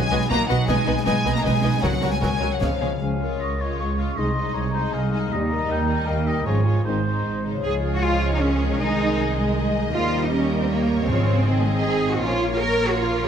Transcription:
Already playing: harp B2 F#3 B3 F#4 B4 F#5, cello section G#3, violin section G#5
0.02 harp D#4
0.10 double bass section B1, viola section B3 F#4, violin section B4 D#5, harp D#5
0.20 harp B5, snare
0.29 double bass section B1, cello section A#3, viola section B3 F#4, violin section B4 D#5 A#5, harp D#5, concert bass drum
0.39 harp B4
0.48 double bass section B1, cello section F#3, viola section B3 F#4, harp D#4, violin section B4 D#5 F#5, snare
0.59 harp B3
0.68 double bass section B1, harp B2, cello section G#3, viola section B3 D#4, violin section B4 D#5 G#5, concert bass drum, snare
0.77 harp G#3
0.86 double bass section B1, viola section B3 D#4, harp B3, violin section B4 D#5
0.97 harp D#4, snare
1.05 double bass section B1, cello section G#3, viola section B3 D#4, violin section B4 D#5 G#5, harp B4, concert bass drum, snare
1.15 harp D#4
1.24 double bass section B1, viola section B3 D#4, violin section B4 D#5, harp D#5, snare
1.34 cello section A#3, violin section A#5, harp B5, snare
1.43 double bass section B1, cello section G#3, viola section B3 D#4, violin section B4 D#5 G#5, harp D#5, concert bass drum, snare
1.53 harp B4
1.63 double bass section B1, viola section B3 D#4, harp D#4, violin section B4 D#5
1.72 harp B3
1.81 double bass section C#2, harp C#3, cello section F#3, viola section F#3 F#4, violin section A#4 C#5 F#5, concert bass drum, snare
1.92 harp A#3
2.01 double bass section C#2, viola section F#3 F#4, harp C#4, violin section A#4 C#5
2.11 cello section G#3, harp F#4, violin section G#5
2.21 double bass section C#2, viola section F#3 F#4, cello section G#3, violin section A#4 C#5 G#5, harp A#4, concert bass drum, snare
2.32 harp C#5
2.40 double bass section C#2, viola section F#3 F#4, violin section A#4 C#5, harp F#5
2.51 cello section F#3, violin section F#5, harp A#5
2.60 double bass section C#2, harp C#3, cello section F3, viola section G#3 C#4, violin section G#4 C#5 F5, concert bass drum, snare
2.71 harp G#3
2.80 double bass section C#2, viola section G#3 C#4, harp C#4, violin section G#4 C#5
2.92 harp G#4
3.00 cello section C#2, double bass section C#2, harp C#3, french horn section F3 C#4, clarinet G#4, oboe F5, flute section G#5
3.21 harp G#3, viola section G#3, violin section F4 C#5, clarinet A#4
3.40 double bass section C#2, cello section C#2, harp F4, oboe D#5, flute section C#6
3.58 viola section G#3, violin section F4 C#5, harp G#4, oboe C#5
3.79 double bass section C#2, cello section C#2, harp F4, clarinet G#4, oboe C#5, flute section C#6
3.98 viola section G#3, harp G#3, violin section F4 C#5, oboe F5
4.17 cello section C2, double bass section C2, harp C3, viola section G#3, french horn section G#3 D#4, violin section D#4 D#5, clarinet G#4, oboe D#5, flute section C6
4.36 harp G#3, viola section G#3, violin section D#4 D#5
4.54 cello section C2, double bass section C2, harp D#4, oboe C#5, flute section A#5
4.73 viola section G#3, violin section D#4 D#5, harp G#4, oboe C5
4.92 cello section C2, double bass section C2, harp D#4, oboe F5, flute section G#5
5.11 viola section G#3, harp G#3, violin section D#4 D#5, flute section G#5
5.30 cello section D#2, double bass section D#2, harp D#3, french horn section G3 D#4, clarinet G4, oboe D#5, flute section A#5
5.48 viola section G3, harp D#4, violin section D#4 D#5
5.53 clarinet A#4
5.68 double bass section D#2, cello section D#2, harp G4, oboe G5
5.87 viola section G3, violin section D#4 D#5, harp D#5
6.06 double bass section D#2, cello section D#2, clarinet A#4, harp A#4, oboe F5, flute section G5
6.26 viola section G3, violin section D#4 D#5, harp G4, oboe D#5
6.45 double bass section G#1, harp G#2, cello section G#2, french horn section F3 C#4, viola section G#3, violin section F4 C#5, clarinet G#4, oboe C#5, flute section G#5
6.64 viola section G#3, clarinet F4, harp F4 G#4, violin section F4 C#5
6.83 double bass section G#1, harp G#2, cello section G#2, french horn section D#3 C4, viola section G#3, violin section D#4 C5, clarinet G#4, oboe C5, flute section C6
7.04 viola section G#3, harp C4, violin section D#4 C5
7.24 double bass section G#1, cello section G#2, harp D#4
7.43 harp C#3 C5, viola section G#3, violin section D#4 C5
7.50 harp C#4
7.55 harp F4
7.60 viola section G#3 F4, harp G#4
7.64 double bass section C#2, trombone section F3 G#3, violin section G#4 C#5, cello section G#4
7.95 cello section F#4
8.03 cello section F4, violin section G#4
8.33 cello section D#4
8.42 cello section C#4, violin section A#4
8.62 harp C3
8.66 harp D#4
8.71 cello section C#4, harp G#4
8.79 double bass section C2, viola section D#4, cello section D#4, violin section D#5
8.83 trombone section D#3
9.39 cello section G#3
9.57 violin section G#4
9.77 harp D#3
9.82 harp D#4
9.86 harp G4
9.90 double bass section D#2, harp A#4, violin section A#4
9.95 viola section G3 G4, trombone section G3 A#3, cello section F4, violin section C5
10.24 cello section D#4
10.33 cello section C#4, violin section A#4
10.62 cello section C4
10.70 cello section A#3, violin section C#5
10.90 harp G#2
10.95 harp C#3
11.00 cello section A#3, harp F4
11.04 harp C#6
11.08 double bass section G#1, timpani G#2, trombone section C#3 F3, viola section G#3 F4, cello section C4, violin section G#4 C#5
11.28 harp G#2
11.33 harp C4
11.37 harp D#4
11.42 harp D#5, violin section D#5
11.46 trombone section D#3 C4, viola section C4 D#4, violin section C5
11.65 cello section G#3
11.83 cello section G#4, violin section C5
12.05 harp A#2
12.09 harp A#3, cello section F#4
12.14 harp C#4 A#4
12.22 double bass section A#1, trombone section F3 C#4, viola section A#3 A#4, cello section F4, violin section C#5
12.52 cello section F4
12.60 cello section A#4, violin section C#5
12.89 cello section F#4
12.99 cello section F4
13.18 harp D#3
13.23 harp A#3

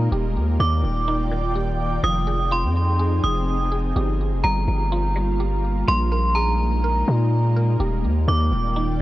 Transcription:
Already playing: ambient pad A#3, synth pluck G#4 A#4
0.12 808-style bass D#1, ambient pad D#3 F4 D5 G5, synth pluck G4
0.36 808-style bass D#2
0.60 808-style bass D#2, synth pluck D#3, synth bell D6
0.84 808-style bass D#1
1.08 synth pluck D#4
1.32 synth pluck D#3
1.56 synth pluck G4
2.04 808-style bass F1, ambient pad F3 C4 D#4 G#4, synth pluck F3, synth bell D#6
2.27 synth pluck G#4
2.52 synth pluck F4, synth bell C6
2.64 808-style bass F2
3.00 synth pluck G#4
3.24 808-style bass F1, synth bell D#6
3.72 synth pluck G#4
3.96 808-style bass G1, ambient pad G3 A#3 F4, synth pluck G4
4.32 808-style bass F1
4.44 808-style bass G1, synth pluck G3, synth bell A#5
4.68 808-style bass G1
4.92 synth pluck F4
5.16 synth pluck G3
5.40 synth pluck G4
5.87 808-style bass A#1, ambient pad G#3 D#4, synth pluck A#3, synth bell C6
6.12 synth pluck A#4
6.35 synth pluck G#4, synth bell A#5
6.84 synth pluck A#4
7.08 808-style bass A#2
7.56 synth pluck A#4
7.80 808-style bass D#1, ambient pad D#3 F4 D5 G5, synth pluck G4
8.04 808-style bass D#2
8.28 808-style bass D#2, synth pluck D#3, synth bell D6
8.52 808-style bass D#1
8.76 synth pluck D#4

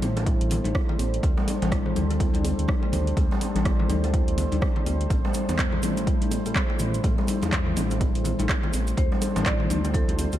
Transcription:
Already playing: analog synth pad G3 E4 A4 C5
0.02 analog synth bass A1, kalimba C4, open hi-hat, mid tom, muted conga, high conga, djembe tone
0.16 kalimba D4, closed hi-hat, djembe slap
0.26 kalimba E4, kick, closed hi-hat, djembe tone
0.41 analog synth bass A1, closed hi-hat
0.50 open hi-hat, muted conga, djembe tone, low conga
0.64 analog synth bass A1, closed hi-hat, high conga
0.75 kick, cross-stick, djembe tone
0.89 kalimba A3, muted conga, low conga
0.99 analog synth bass A1, open hi-hat, djembe tone
1.14 closed hi-hat
1.23 analog synth bass D2, kalimba A3, analog synth pad D4, kick, closed hi-hat, muted conga, djembe tone
1.37 kalimba G3, djembe slap
1.48 open hi-hat, high conga, djembe tone
1.62 analog synth bass A1, closed hi-hat, mid tom, djembe slap, muted conga, high conga
1.72 kalimba E4, kick, cross-stick, closed hi-hat, djembe tone
1.86 low conga
1.96 analog synth bass D2, kalimba C4, open hi-hat, mid tom, muted conga, high conga, djembe tone
2.10 kalimba D4, closed hi-hat, djembe slap
2.20 kalimba E4, kick, closed hi-hat, djembe tone
2.34 analog synth bass D2, closed hi-hat, high conga
2.44 open hi-hat, muted conga, djembe tone
2.59 analog synth bass D2, closed hi-hat
2.68 kick, cross-stick, high conga, djembe tone
2.83 kalimba A3, muted conga
2.92 analog synth bass D2, open hi-hat, mid tom, high conga, djembe tone, low conga
3.07 closed hi-hat
3.17 analog synth bass D2, kalimba A3, kick, closed hi-hat, muted conga, djembe tone
3.31 kalimba G3, djembe slap
3.41 open hi-hat, djembe tone, high conga
3.55 analog synth bass A1, closed hi-hat, mid tom, djembe slap, muted conga, high conga
3.65 kalimba E4, kick, cross-stick, closed hi-hat, djembe tone
3.80 low conga
3.89 analog synth bass D2, kalimba C4, open hi-hat, mid tom, muted conga, djembe tone, high conga
4.04 kalimba D4, closed hi-hat, djembe slap
4.14 kalimba E4, kick, closed hi-hat, djembe tone
4.28 analog synth bass D2, closed hi-hat
4.38 open hi-hat, muted conga, djembe tone, low conga
4.52 analog synth bass D2, closed hi-hat, high conga
4.61 kick, cross-stick, djembe tone
4.76 kalimba D4, muted conga, low conga
4.86 analog synth bass D2, kalimba A3, open hi-hat, djembe tone
5.01 closed hi-hat
5.10 analog synth bass A1, kalimba A3, analog synth pad E4, kick, closed hi-hat, muted conga, djembe tone, maracas
5.25 kalimba G3, djembe slap
5.34 open hi-hat, high conga, djembe tone, maracas
5.49 analog synth bass E2, closed hi-hat, mid tom, djembe slap, muted conga, high conga, maracas
5.58 kalimba E4, kick, cross-stick, clap, closed hi-hat, djembe tone, maracas
5.72 low conga
5.83 analog synth bass A1, kalimba C4, open hi-hat, mid tom, muted conga, djembe tone, high conga, maracas
5.97 kalimba D4, closed hi-hat, djembe slap, maracas
6.07 kalimba E4, kick, closed hi-hat, djembe tone, maracas
6.21 analog synth bass A1, closed hi-hat, high conga
6.31 open hi-hat, muted conga, djembe tone, maracas
6.46 analog synth bass A1, kalimba A3, closed hi-hat, maracas
6.55 kick, cross-stick, clap, djembe tone, high conga, maracas
6.70 kalimba A3, muted conga
6.79 analog synth bass A1, open hi-hat, mid tom, djembe tone, high conga, low conga, maracas
6.94 closed hi-hat, maracas
7.03 analog synth bass A1, kalimba A3, kick, closed hi-hat, muted conga, djembe tone, maracas
7.18 kalimba G3, djembe slap
7.28 open hi-hat, djembe tone, high conga, maracas
7.42 analog synth bass E2, closed hi-hat, mid tom, muted conga, djembe slap, high conga, maracas
7.52 kalimba E4, kick, cross-stick, clap, closed hi-hat, djembe tone, maracas
7.67 low conga
7.76 analog synth bass A1, kalimba C4, open hi-hat, mid tom, muted conga, high conga, djembe tone, maracas
7.91 kalimba D4, closed hi-hat, djembe slap, maracas
8.01 kalimba E4, kick, closed hi-hat, djembe tone, maracas
8.15 analog synth bass A1, closed hi-hat
8.24 open hi-hat, muted conga, djembe tone, low conga, maracas
8.39 analog synth bass A1, kalimba A3, closed hi-hat, high conga, maracas
8.49 kick, cross-stick, clap, djembe tone, maracas
8.63 kalimba A3, muted conga, low conga
8.73 analog synth bass A1, open hi-hat, djembe tone, maracas
8.87 closed hi-hat, maracas
8.97 analog synth bass D2, analog synth pad G3 D4 A4 C5, kalimba A3, marimba C5, kick, closed hi-hat, muted conga, djembe tone, maracas
9.12 kalimba G3, djembe slap
9.22 open hi-hat, high conga, djembe tone, maracas
9.36 analog synth bass A1, closed hi-hat, mid tom, djembe slap, muted conga, high conga, maracas
9.46 kalimba E4, marimba D5, kick, cross-stick, clap, closed hi-hat, djembe tone, maracas
9.60 low conga
9.69 analog synth bass D2, kalimba C4, open hi-hat, mid tom, muted conga, djembe tone, high conga, maracas
9.84 kalimba D4, closed hi-hat, djembe slap, maracas
9.94 kalimba E4, marimba A4, kick, closed hi-hat, djembe tone, maracas
10.08 analog synth bass D2, closed hi-hat, high conga
10.19 open hi-hat, muted conga, djembe tone, maracas
10.32 analog synth bass D2, kalimba A3, closed hi-hat, maracas

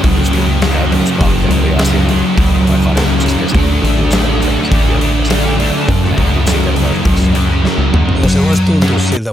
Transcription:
Already playing: distorted electric guitar A#3
0.03 fm bass C#2, distorted electric guitar F#2 C#3 F#3, kick, open hi-hat
0.32 distorted electric guitar C#3 F#3, open hi-hat
0.61 distorted electric guitar F#2 C#3 F#3, snare, open hi-hat
0.91 distorted electric guitar C#3 F#3, open hi-hat
1.19 fm bass F#1, distorted electric guitar F#2 C#3 F#3, kick, open hi-hat
1.37 snare
1.48 fm bass C#2, distorted electric guitar C#3 F#3, open hi-hat
1.77 distorted electric guitar F#2 C#3 F#3, snare, open hi-hat
2.07 distorted electric guitar C#3 F#3, open hi-hat
2.36 fm bass C#2, distorted electric guitar F#2 C#3 F#3, kick, open hi-hat
2.64 distorted electric guitar C#3 F#3, open hi-hat
2.94 distorted electric guitar F#2 C#3 F#3, snare, open hi-hat
3.23 distorted electric guitar C#3 F#3, open hi-hat
3.52 fm bass D2, distorted electric guitar D3 A3 D4, kick, open hi-hat
3.82 fm bass A1, distorted electric guitar A3 D4, open hi-hat
4.11 distorted electric guitar D3 A3 D4, snare, open hi-hat
4.41 distorted electric guitar A3 D4, open hi-hat
4.70 fm bass A1, distorted electric guitar D3 A3 D4, kick, open hi-hat
5.00 distorted electric guitar A3 D4, open hi-hat
5.28 distorted electric guitar D3 A3 D4, snare, open hi-hat
5.58 distorted electric guitar A3 D4, open hi-hat
5.87 distorted electric guitar F#2 C#3 F#3, fm bass F#2, kick, open hi-hat
6.04 snare
6.16 fm bass C#2, distorted electric guitar C#3 F#3, kick, open hi-hat
6.46 distorted electric guitar F#2 C#3 F#3, snare, open hi-hat
6.76 distorted electric guitar C#3 F#3, open hi-hat
7.04 fm bass C#2, distorted electric guitar F#2 C#3 F#3, kick, open hi-hat
7.33 distorted electric guitar C#3 F#3, open hi-hat
7.63 distorted electric guitar F#2 C#3 F#3, snare
7.78 fm bass C#2
7.93 fm bass D#2, distorted electric guitar C#3 F#3, mid tom
8.08 fm bass F2, floor tom
8.23 fm bass F#2, distorted electric guitar F#3, kick, crash
8.39 snare
8.53 closed hi-hat
8.82 distorted electric guitar C#4, snare, closed hi-hat
9.12 distorted electric guitar D#4, closed hi-hat

